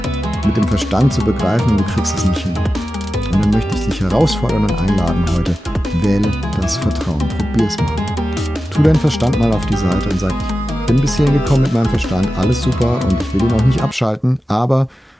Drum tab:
HH |x--x--x--x--x-----x--x--x--x--x--x--x-----x-----|x--x--x--x--x-----o--x--x--x--x--x--x-x-x-x-xxx-|x--x--x--x--x-----x--x--x--x--x--x--x-----x-----|x--x--x--x--x-----o--x--x--x--x--x--x-----x-----|
SD |------------------------o-----------------------|------------------------o-----------o-----------|------------------------o-----------------------|------------------------o-----------o-----------|
BD |------------------------------------------------|---------------------------------o--------------|------------------------------------------------|---------------------------------o--------------|

HH |x--x--x--x--x-----x--x--x--x--x--x--x-----x-----|x--x--x--x--x-----o--x--x--x--x--x--x-x-x-x-xxx-|x--x--x--x--x-----x--x--x--x--x--x--x-----x-----|x--x--x--x--x-----o--x--x--x--x--x--x-----x-----|
SD |------------------------o-----------------------|------------------------o-----------o-----------|------------------------o-----------------------|------------------------o-----------o-----------|
BD |------------------------------------------------|---------------------------------o--------------|------------------------------------------------|---------------------------------o--------------|

HH |x--x--x--x--x-----x--x--x--x--x--x--x-----x-----|
SD |------------------------o-----------------------|
BD |------------------------------------------------|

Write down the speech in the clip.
mit dem Verstand zu begreifen und du kriegst es nicht hin? Und dann möchte ich dich herausfordern und einladen heute, wähle das Vertrauen, probier es mal. Tu deinen Verstand mal auf die Seite und sag, ich bin bis hierhin gekommen mit meinem Verstand, alles super und ich will ihn auch nicht abschalten, aber